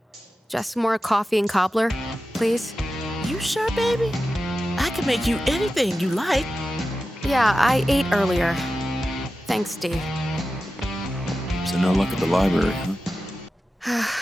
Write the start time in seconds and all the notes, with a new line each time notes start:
0.14 closed hi-hat
0.58 closed hi-hat
1.02 closed hi-hat
1.47 closed hi-hat
1.90 C2 C3, kick, ride
2.12 muted distorted electric guitar stroke, muted picked electric bass stroke, ride
2.35 snare, ride
2.57 ride
2.79 D#2 D#3, kick, ride
2.91 snare
3.01 ride
3.23 C2 C3, snare, ride
3.46 ride
3.68 G2 G3, kick, ride
3.90 C2 C3, ride
4.13 C2 C3, snare, ride
4.35 F2 F3, kick, ride
4.58 ride
4.80 C2 C3, kick, ride
5.02 A#1 A#2, snare, ride
5.24 D#2 D#3, kick, snare, ride
5.46 C2 C3, kick, ride
5.68 muted picked electric bass stroke, muted distorted electric guitar stroke, ride
5.91 snare, ride
6.13 ride
6.34 D#2 D#3, kick, ride
6.57 ride
6.79 C2 C3, snare, ride
7.01 ride
7.23 G2 G3, kick, ride
7.46 C2 C3, ride
7.68 C2 C3, snare, ride
7.91 F2 F3, kick, ride
8.13 ride
8.25 snare
8.36 C2 C3, kick, ride
8.58 snare, ride
8.81 ride
9.03 C2 C3, kick, ride
9.26 muted distorted electric guitar stroke, muted picked electric bass stroke, ride
9.49 snare, ride
9.71 ride
9.93 D#2 D#3, kick, ride
10.16 ride
10.37 C2 C3, snare, ride
10.61 snare, ride
10.82 G2 G3, kick, ride
11.04 C2 C3, ride
11.27 C2 C3, snare, ride
11.50 F2 F3, kick, ride
11.73 ride
11.94 C2 C3, kick, ride
12.16 A#1 A#2, snare, ride
12.38 D#2 D#3, kick, snare, ride
12.61 C2 C3, kick, ride
12.84 muted distorted electric guitar stroke, muted picked electric bass stroke, ride
13.06 snare, ride
13.29 ride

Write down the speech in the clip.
just more coffee and cobbler, please? You sure, baby? I can make you anything you like. Yeah, I ate earlier. Thanks, Dee. So no luck at the library, huh?